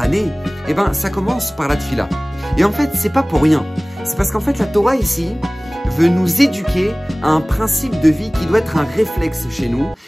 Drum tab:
HH |----p-------p---|----p-------p---|----p-------p---|----p-------p---|
SD |ooo-o-o-ooo-o-oo|ooo-o-ooooo-o-o-|ooo-o-o-ooo-o-o-|ooo-o-o-ooo-o-o-|
BD |o-------o-------|o-------o-------|o-------o-------|o-------o-------|

HH |----p-------p---|----p-------p---|
SD |ooo-o-o-ooo-o-o-|ooo-o-ooooo-o-oo|
BD |o-------o-------|o-------o-------|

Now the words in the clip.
année, eh ben ça commence par la tfila. Et en fait, c'est pas pour rien. C'est parce qu'en fait, la Torah ici veut nous éduquer à un principe de vie qui doit être un réflexe chez nous,